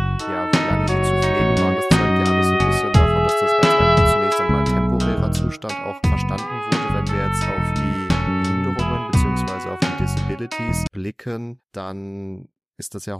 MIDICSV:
0, 0, Header, 1, 6, 480
1, 0, Start_track
1, 0, Tempo, 688073
1, 2056, Time_signature, 9, 3, 24, 8
1, 7585, End_track
2, 0, Start_track
2, 0, Title_t, "Trumpet"
2, 0, Program_c, 0, 56
2, 143, Note_on_c, 0, 69, 86
2, 592, Note_off_c, 0, 69, 0
2, 619, Note_on_c, 0, 73, 100
2, 1340, Note_on_c, 0, 75, 103
2, 1350, Note_off_c, 0, 73, 0
2, 2057, Note_off_c, 0, 75, 0
2, 2065, Note_on_c, 0, 76, 116
2, 3711, Note_off_c, 0, 76, 0
2, 4453, Note_on_c, 0, 68, 94
2, 4906, Note_off_c, 0, 68, 0
2, 4943, Note_on_c, 0, 69, 95
2, 5632, Note_off_c, 0, 69, 0
2, 5662, Note_on_c, 0, 69, 91
2, 6141, Note_on_c, 0, 68, 77
2, 6152, Note_off_c, 0, 69, 0
2, 6385, Note_on_c, 0, 66, 81
2, 6395, Note_off_c, 0, 68, 0
2, 7343, Note_off_c, 0, 66, 0
2, 7585, End_track
3, 0, Start_track
3, 0, Title_t, "Flugelhorn"
3, 0, Program_c, 1, 56
3, 140, Note_on_c, 1, 63, 63
3, 590, Note_off_c, 1, 63, 0
3, 616, Note_on_c, 1, 66, 76
3, 1336, Note_off_c, 1, 66, 0
3, 1336, Note_on_c, 1, 66, 83
3, 2050, Note_off_c, 1, 66, 0
3, 2054, Note_on_c, 1, 68, 87
3, 3705, Note_off_c, 1, 68, 0
3, 7585, End_track
4, 0, Start_track
4, 0, Title_t, "Clean electric guitar"
4, 0, Program_c, 2, 27
4, 0, Note_on_c, 2, 66, 80
4, 267, Note_off_c, 2, 66, 0
4, 377, Note_on_c, 2, 63, 83
4, 747, Note_off_c, 2, 63, 0
4, 860, Note_on_c, 2, 63, 79
4, 1229, Note_off_c, 2, 63, 0
4, 1338, Note_on_c, 2, 63, 80
4, 1707, Note_off_c, 2, 63, 0
4, 1813, Note_on_c, 2, 61, 74
4, 1999, Note_off_c, 2, 61, 0
4, 2053, Note_on_c, 2, 68, 86
4, 2424, Note_off_c, 2, 68, 0
4, 2533, Note_on_c, 2, 64, 82
4, 2903, Note_off_c, 2, 64, 0
4, 3012, Note_on_c, 2, 64, 80
4, 3383, Note_off_c, 2, 64, 0
4, 3496, Note_on_c, 2, 51, 77
4, 3865, Note_off_c, 2, 51, 0
4, 3976, Note_on_c, 2, 61, 68
4, 4160, Note_off_c, 2, 61, 0
4, 4214, Note_on_c, 2, 59, 70
4, 4584, Note_off_c, 2, 59, 0
4, 4693, Note_on_c, 2, 61, 68
4, 5064, Note_off_c, 2, 61, 0
4, 5175, Note_on_c, 2, 63, 68
4, 5546, Note_off_c, 2, 63, 0
4, 5654, Note_on_c, 2, 61, 71
4, 6025, Note_off_c, 2, 61, 0
4, 6134, Note_on_c, 2, 64, 62
4, 6320, Note_off_c, 2, 64, 0
4, 6380, Note_on_c, 2, 59, 75
4, 6750, Note_off_c, 2, 59, 0
4, 6857, Note_on_c, 2, 61, 70
4, 7228, Note_off_c, 2, 61, 0
4, 7337, Note_on_c, 2, 63, 80
4, 7585, Note_off_c, 2, 63, 0
4, 7585, End_track
5, 0, Start_track
5, 0, Title_t, "Picked electric bass"
5, 0, Program_c, 3, 34
5, 0, Note_on_c, 3, 30, 81
5, 102, Note_off_c, 3, 30, 0
5, 495, Note_on_c, 3, 30, 77
5, 907, Note_off_c, 3, 30, 0
5, 975, Note_on_c, 3, 33, 78
5, 1078, Note_off_c, 3, 33, 0
5, 1093, Note_on_c, 3, 42, 77
5, 1198, Note_off_c, 3, 42, 0
5, 1332, Note_on_c, 3, 33, 91
5, 1436, Note_off_c, 3, 33, 0
5, 1457, Note_on_c, 3, 42, 76
5, 1765, Note_off_c, 3, 42, 0
5, 1816, Note_on_c, 3, 30, 82
5, 1918, Note_off_c, 3, 30, 0
5, 2053, Note_on_c, 3, 28, 91
5, 2260, Note_off_c, 3, 28, 0
5, 2653, Note_on_c, 3, 28, 90
5, 2859, Note_off_c, 3, 28, 0
5, 3134, Note_on_c, 3, 37, 83
5, 3237, Note_off_c, 3, 37, 0
5, 3253, Note_on_c, 3, 35, 90
5, 3562, Note_off_c, 3, 35, 0
5, 3613, Note_on_c, 3, 28, 88
5, 3819, Note_off_c, 3, 28, 0
5, 4211, Note_on_c, 3, 30, 80
5, 4418, Note_off_c, 3, 30, 0
5, 4812, Note_on_c, 3, 30, 70
5, 5225, Note_off_c, 3, 30, 0
5, 5288, Note_on_c, 3, 28, 78
5, 5394, Note_off_c, 3, 28, 0
5, 5412, Note_on_c, 3, 37, 67
5, 5516, Note_off_c, 3, 37, 0
5, 5649, Note_on_c, 3, 28, 92
5, 5755, Note_off_c, 3, 28, 0
5, 5772, Note_on_c, 3, 42, 69
5, 6082, Note_off_c, 3, 42, 0
5, 6130, Note_on_c, 3, 28, 76
5, 6236, Note_off_c, 3, 28, 0
5, 6372, Note_on_c, 3, 35, 80
5, 6580, Note_off_c, 3, 35, 0
5, 6975, Note_on_c, 3, 30, 80
5, 7183, Note_off_c, 3, 30, 0
5, 7456, Note_on_c, 3, 28, 77
5, 7560, Note_off_c, 3, 28, 0
5, 7585, End_track
6, 0, Start_track
6, 0, Title_t, "Drums"
6, 136, Note_on_c, 9, 42, 64
6, 205, Note_off_c, 9, 42, 0
6, 372, Note_on_c, 9, 38, 114
6, 372, Note_on_c, 9, 42, 85
6, 442, Note_off_c, 9, 38, 0
6, 442, Note_off_c, 9, 42, 0
6, 611, Note_on_c, 9, 42, 58
6, 681, Note_off_c, 9, 42, 0
6, 854, Note_on_c, 9, 42, 75
6, 924, Note_off_c, 9, 42, 0
6, 1094, Note_on_c, 9, 38, 35
6, 1094, Note_on_c, 9, 42, 65
6, 1164, Note_off_c, 9, 38, 0
6, 1164, Note_off_c, 9, 42, 0
6, 1335, Note_on_c, 9, 38, 106
6, 1335, Note_on_c, 9, 42, 80
6, 1404, Note_off_c, 9, 38, 0
6, 1404, Note_off_c, 9, 42, 0
6, 1574, Note_on_c, 9, 42, 66
6, 1643, Note_off_c, 9, 42, 0
6, 1814, Note_on_c, 9, 42, 59
6, 1884, Note_off_c, 9, 42, 0
6, 2053, Note_on_c, 9, 36, 99
6, 2053, Note_on_c, 9, 42, 82
6, 2122, Note_off_c, 9, 42, 0
6, 2123, Note_off_c, 9, 36, 0
6, 2294, Note_on_c, 9, 42, 65
6, 2364, Note_off_c, 9, 42, 0
6, 2532, Note_on_c, 9, 38, 104
6, 2532, Note_on_c, 9, 42, 85
6, 2602, Note_off_c, 9, 38, 0
6, 2602, Note_off_c, 9, 42, 0
6, 2770, Note_on_c, 9, 42, 53
6, 2773, Note_on_c, 9, 36, 70
6, 2840, Note_off_c, 9, 42, 0
6, 2843, Note_off_c, 9, 36, 0
6, 3013, Note_on_c, 9, 42, 75
6, 3083, Note_off_c, 9, 42, 0
6, 3252, Note_on_c, 9, 42, 56
6, 3322, Note_off_c, 9, 42, 0
6, 3489, Note_on_c, 9, 42, 74
6, 3559, Note_off_c, 9, 42, 0
6, 3731, Note_on_c, 9, 42, 62
6, 3801, Note_off_c, 9, 42, 0
6, 3972, Note_on_c, 9, 42, 62
6, 4041, Note_off_c, 9, 42, 0
6, 4212, Note_on_c, 9, 36, 93
6, 4213, Note_on_c, 9, 42, 68
6, 4282, Note_off_c, 9, 36, 0
6, 4283, Note_off_c, 9, 42, 0
6, 4452, Note_on_c, 9, 42, 60
6, 4522, Note_off_c, 9, 42, 0
6, 4688, Note_on_c, 9, 38, 101
6, 4688, Note_on_c, 9, 42, 72
6, 4758, Note_off_c, 9, 38, 0
6, 4758, Note_off_c, 9, 42, 0
6, 4929, Note_on_c, 9, 42, 56
6, 4999, Note_off_c, 9, 42, 0
6, 5170, Note_on_c, 9, 42, 68
6, 5240, Note_off_c, 9, 42, 0
6, 5412, Note_on_c, 9, 42, 56
6, 5482, Note_off_c, 9, 42, 0
6, 5652, Note_on_c, 9, 38, 87
6, 5652, Note_on_c, 9, 42, 67
6, 5721, Note_off_c, 9, 38, 0
6, 5721, Note_off_c, 9, 42, 0
6, 5891, Note_on_c, 9, 42, 58
6, 5961, Note_off_c, 9, 42, 0
6, 6131, Note_on_c, 9, 42, 51
6, 6201, Note_off_c, 9, 42, 0
6, 6371, Note_on_c, 9, 42, 69
6, 6372, Note_on_c, 9, 36, 97
6, 6441, Note_off_c, 9, 42, 0
6, 6442, Note_off_c, 9, 36, 0
6, 6611, Note_on_c, 9, 42, 53
6, 6681, Note_off_c, 9, 42, 0
6, 6851, Note_on_c, 9, 38, 99
6, 6851, Note_on_c, 9, 42, 76
6, 6921, Note_off_c, 9, 38, 0
6, 6921, Note_off_c, 9, 42, 0
6, 7095, Note_on_c, 9, 38, 29
6, 7095, Note_on_c, 9, 42, 52
6, 7164, Note_off_c, 9, 38, 0
6, 7164, Note_off_c, 9, 42, 0
6, 7335, Note_on_c, 9, 42, 66
6, 7405, Note_off_c, 9, 42, 0
6, 7585, End_track
0, 0, End_of_file